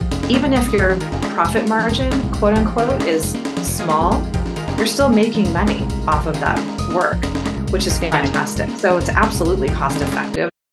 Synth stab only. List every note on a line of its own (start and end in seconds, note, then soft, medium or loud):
0.78 0.98 G#3 medium
0.78 0.98 D#4 medium
0.78 0.98 F4 medium
0.78 0.98 G4 loud
1.00 1.11 G#3 loud
1.00 1.11 D#4 medium
1.00 1.11 F4 medium
1.00 1.11 A#4 loud
1.12 1.18 G#3 medium
1.12 1.18 D#4 medium
1.12 1.18 F4 medium
1.12 1.18 G4 medium
2.56 2.67 G#3 medium
2.56 2.67 D#4 medium
2.56 2.67 F4 medium
2.56 2.67 G4 loud
2.78 2.87 G#3 medium
2.78 2.87 D#4 medium
2.78 2.87 F4 medium
2.78 2.87 G4 medium
2.90 2.96 G#3 medium
2.90 2.96 D#4 medium
2.90 2.96 F4 medium
2.90 2.96 G4 loud
3.79 3.85 G#3 loud
3.79 3.85 D#4 medium
3.79 3.85 F4 loud
3.79 3.85 G#4 loud
4.12 4.22 G#3 medium
4.12 4.22 D#4 medium
4.12 4.22 F4 medium
4.12 4.22 G4 medium
4.34 4.54 G#3 medium
4.34 4.54 D#4 medium
4.34 4.54 F4 medium
4.34 4.54 G4 loud
4.56 4.66 G#3 loud
4.56 4.66 D#4 medium
4.56 4.66 F4 loud
4.56 4.66 A#4 loud
4.68 4.74 G#3 medium
4.68 4.74 D#4 medium
4.68 4.74 F4 medium
4.68 4.74 G4 medium
6.12 6.22 G#3 medium
6.12 6.22 D#4 medium
6.12 6.22 F4 medium
6.12 6.22 G4 loud
6.34 6.43 G#3 medium
6.34 6.43 D#4 medium
6.34 6.43 F4 medium
6.34 6.43 G4 medium
6.46 6.52 G#3 medium
6.46 6.52 D#4 medium
6.46 6.52 F4 medium
6.46 6.52 G4 medium
7.90 8.10 G#3 medium
7.90 8.10 D#4 medium
7.90 8.10 F4 medium
7.90 8.10 G4 loud
8.12 8.22 G#3 loud
8.12 8.22 D#4 medium
8.12 8.22 F4 medium
8.12 8.22 A#4 loud
8.24 8.29 G#3 medium
8.24 8.29 D#4 medium
8.24 8.29 F4 medium
8.24 8.29 G4 medium
9.68 9.78 G#3 medium
9.68 9.78 D#4 medium
9.68 9.78 F4 medium
9.68 9.78 G4 loud
9.90 9.99 G#3 medium
9.90 9.99 D#4 medium
9.90 9.99 F4 medium
9.90 9.99 G4 medium
10.01 10.07 G#3 medium
10.01 10.07 D#4 medium
10.01 10.07 F4 medium
10.01 10.07 G4 loud